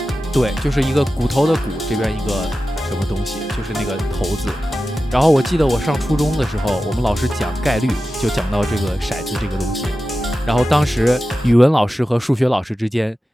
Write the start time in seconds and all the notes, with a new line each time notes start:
Already playing: G#3 A#5 C6
0.08 F1 D3 G#3 D4 F4 G4 G#4 G5, kick, closed hi-hat, tambourine
0.24 F3, closed hi-hat, tambourine
0.33 open hi-hat, tambourine
0.48 F1, closed hi-hat, tambourine
0.58 kick, clap, closed hi-hat, tambourine
0.72 C5 F5, tambourine
0.82 F2 D3 G#3 G4 C5, open hi-hat, tambourine
0.97 closed hi-hat, tambourine
1.07 F4, kick, closed hi-hat, tambourine
1.21 F1 F4, closed hi-hat, tambourine
1.31 open hi-hat, tambourine
1.45 F4, tambourine
1.55 F1 F4, kick, clap, closed hi-hat, tambourine
1.70 tambourine
1.80 F4, open hi-hat, tambourine
1.94 closed hi-hat, tambourine
2.03 F1 D3 G#3 F4 G4, kick, closed hi-hat, tambourine
2.19 F3, closed hi-hat, tambourine
2.29 open hi-hat, tambourine
2.43 F1, closed hi-hat, tambourine
2.53 kick, clap, closed hi-hat, tambourine
2.67 F5, tambourine
2.76 F2 D3 G#3 G#4 C5, open hi-hat, tambourine
2.91 closed hi-hat, tambourine
3.01 F4, kick, closed hi-hat, tambourine
3.16 F1 F4, closed hi-hat, tambourine
3.26 open hi-hat, tambourine
3.41 F4, tambourine
3.51 F1 F4, kick, clap, closed hi-hat, tambourine
3.65 tambourine
3.74 D3 G#3 F4, open hi-hat, tambourine
3.90 closed hi-hat, tambourine
3.98 G#1 C3 G#3 A#3 C4 F4 G4 G5, kick, closed hi-hat, tambourine
4.14 F3, closed hi-hat, tambourine
4.24 open hi-hat, tambourine
4.38 G#1, closed hi-hat, tambourine
4.48 kick, clap, closed hi-hat, tambourine
4.53 D#5
4.62 F5, tambourine
4.72 G#2 C3 G#3 G4 C5, open hi-hat, tambourine
4.79 C6
4.87 closed hi-hat, tambourine
4.97 F4, kick, closed hi-hat, tambourine
5.11 G#1 F4 A#5, closed hi-hat, tambourine
5.21 open hi-hat, tambourine
5.36 F4, tambourine
5.45 G#1 F4, kick, clap, closed hi-hat, tambourine
5.60 tambourine
5.69 F4, open hi-hat, tambourine
5.84 closed hi-hat, tambourine
5.93 G#1 C3 G#3 F4 G4, kick, closed hi-hat, tambourine
6.09 F3, closed hi-hat, tambourine
6.19 open hi-hat, tambourine
6.33 G#1, closed hi-hat, tambourine
6.43 kick, clap, closed hi-hat, tambourine
6.58 F5, clap, closed hi-hat, tambourine
6.67 G#2 C3 G#3 G#4 C5, open hi-hat, tambourine
6.82 closed hi-hat, tambourine
6.92 F4, kick, closed hi-hat, tambourine
7.06 D#2 F4, closed hi-hat, tambourine
7.16 open hi-hat, tambourine
7.30 C3 G#3 F4 G#4, closed hi-hat, tambourine
7.41 G#1 F4, clap, closed hi-hat, tambourine
7.55 closed hi-hat, tambourine
7.65 F4, open hi-hat, tambourine
7.80 closed hi-hat, tambourine
7.88 F1 D3 G#3 D4 F4 G4 G5, kick, closed hi-hat, crash, tambourine
8.04 C5, closed hi-hat, tambourine
8.14 G#4, open hi-hat
8.28 F1 F5, tambourine
8.38 C5, kick, clap, closed hi-hat, tambourine
8.53 G#4, tambourine
8.62 F2 D3 G#3 G4, open hi-hat
8.76 closed hi-hat, tambourine
8.87 F4, kick, closed hi-hat, tambourine
9.02 F1 G#4, closed hi-hat, tambourine
9.12 G#4, open hi-hat
9.26 closed hi-hat, tambourine
9.36 F1 C5, kick, clap, closed hi-hat, tambourine
9.51 tambourine
9.60 open hi-hat
9.75 closed hi-hat, tambourine
9.84 F1 D3 G#3 F4 G4, kick, closed hi-hat, tambourine
9.99 closed hi-hat, tambourine
10.09 G#4, open hi-hat
10.24 F1 F5, tambourine
10.33 C5, kick, clap, closed hi-hat, tambourine
10.48 G#4, tambourine
10.57 F2 D3 G#3 G#4, open hi-hat
10.72 closed hi-hat, tambourine
10.82 F4, kick, closed hi-hat, tambourine
10.97 F1 G#4, closed hi-hat, tambourine
11.07 G#4, open hi-hat
11.21 closed hi-hat, tambourine
11.31 F1 C5, kick, clap, closed hi-hat, tambourine
11.45 tambourine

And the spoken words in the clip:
对，就是一个骨头的骨，这边一个什么东西，就是那个头子。然后我记得我上初中的时候，我们老师讲概率，就讲到这个骰子这个东西。然后当时语文老师和数学老师之间